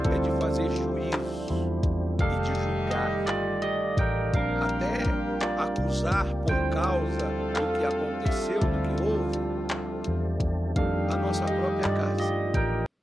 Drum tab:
HH |xxxxxx|xxxxxx|xxxxxx|xxxxxx|
CP |---x--|---x--|---x--|---x--|
BD |o----o|o----o|o-o--o|o----o|

HH |xxxxxx|xxxxxx|
CP |---x--|---x--|
BD |o----o|o----o|